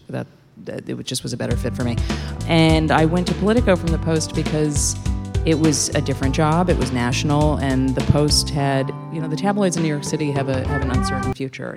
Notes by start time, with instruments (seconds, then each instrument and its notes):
1.51 picked electric bass G1, nylon-string guitar G3, kick, closed hi-hat
1.80 picked electric bass G1, nylon-string guitar E4, closed hi-hat
1.98 kick, snare, closed hi-hat
2.09 picked electric bass D2, nylon-string guitar B3, snare, closed hi-hat
2.28 closed hi-hat
2.39 picked electric bass A1, nylon-string guitar E4, closed hi-hat
2.58 closed hi-hat
2.69 picked electric bass E2, nylon-string guitar B3, kick, closed hi-hat
2.88 closed hi-hat
2.98 picked electric bass B1, nylon-string guitar A4, closed hi-hat
3.17 closed hi-hat
3.27 picked electric bass D2, nylon-string guitar E4, snare, closed hi-hat
3.47 closed hi-hat
3.57 picked electric bass F#1, nylon-string guitar B3, kick, closed hi-hat
3.76 closed hi-hat
3.87 picked electric bass G1, nylon-string guitar G3, kick, closed hi-hat
4.16 nylon-string guitar D4, closed hi-hat
4.34 picked electric bass B1, nylon-string guitar E4, snare, closed hi-hat
4.46 nylon-string guitar B3, snare, closed hi-hat
4.65 closed hi-hat
4.75 picked electric bass G1, nylon-string guitar E4, kick, closed hi-hat
4.95 closed hi-hat
5.05 picked electric bass G2, nylon-string guitar B3, kick, closed hi-hat
5.25 closed hi-hat
5.34 picked electric bass G1, nylon-string guitar G4, kick, closed hi-hat
5.51 nylon-string guitar A4, closed hi-hat
5.64 nylon-string guitar E4, snare, closed hi-hat
5.83 closed hi-hat
5.92 picked electric bass G1, nylon-string guitar B3, closed hi-hat
6.11 closed hi-hat
6.23 picked electric bass A1, nylon-string guitar A2, kick, closed hi-hat
6.52 picked electric bass A1, nylon-string guitar E4, closed hi-hat
6.69 kick, snare, closed hi-hat
6.81 picked electric bass E2, nylon-string guitar C4, snare, closed hi-hat
6.99 closed hi-hat
7.11 picked electric bass A1, nylon-string guitar E4, closed hi-hat
7.30 closed hi-hat
7.41 picked electric bass E2, nylon-string guitar G3, kick, closed hi-hat
7.60 closed hi-hat
7.70 picked electric bass B1, nylon-string guitar A4, closed hi-hat
7.88 closed hi-hat
7.99 picked electric bass C2, nylon-string guitar E4, snare, closed hi-hat
8.18 closed hi-hat
8.28 picked electric bass C2, nylon-string guitar C4, kick, closed hi-hat
8.46 closed hi-hat
8.59 nylon-string guitar D3
8.88 nylon-string guitar G4
9.18 nylon-string guitar C4
9.48 nylon-string guitar G4
9.77 nylon-string guitar G3, snare
10.06 nylon-string guitar A4, high tom
10.35 nylon-string guitar G4, mid tom
10.54 mid tom
10.65 nylon-string guitar C4, shakuhachi A4, floor tom
10.82 shakuhachi G4, floor tom
10.94 picked electric bass G1, nylon-string guitar G3, kick, closed hi-hat
11.23 picked electric bass G1, nylon-string guitar E4, closed hi-hat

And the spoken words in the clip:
That it just was a better fit for me. And I went to Politico from the Post because it was a different job. It was national, and the Post had, you know, the tabloids in New York City have a have an uncertain future.